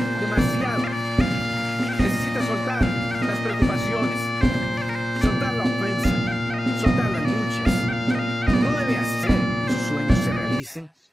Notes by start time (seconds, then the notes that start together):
Already playing: A#2 A#3
0.00 C5
0.37 D5, concert bass drum, snare
0.61 D5 D#5
0.78 snare
0.84 C5 F5
0.93 D5
1.18 F5, concert bass drum, snare
1.59 snare
1.80 snare
1.89 G5
1.93 F5
1.99 D#5, concert bass drum, snare
2.20 snare
2.40 D5, snare
2.61 snare
2.70 A5
2.75 G5
2.81 F5, concert bass drum, snare
3.02 snare
3.11 F5 G5
3.22 D#5, snare
3.42 snare
3.50 F5
3.54 D#5
3.62 D5, concert bass drum, snare
4.02 snare
4.41 C5, concert bass drum, snare
4.78 D5
4.82 C5
4.89 A#4
4.95 C5
5.22 D5, concert bass drum, snare
5.64 snare
6.04 F5, concert bass drum, snare
6.27 G5
6.32 F5
6.46 snare
6.50 D#5 G5
6.59 F5
6.66 snare
6.85 D#5, concert bass drum, snare
7.07 snare
7.14 D#5 F5
7.25 D5, snare
7.47 snare
7.66 F5, concert bass drum, snare
7.87 G5, snare
7.93 F5
8.08 G5, snare
8.15 D#5
8.19 F5
8.28 snare
8.42 G5
8.47 D#5, concert bass drum, snare
8.53 D5
8.62 D#5
8.88 snare
9.23 D5 F5
9.29 concert bass drum, snare
9.68 C5, snare
10.10 D5, concert bass drum, snare
10.32 D#5
10.36 D5
10.51 snare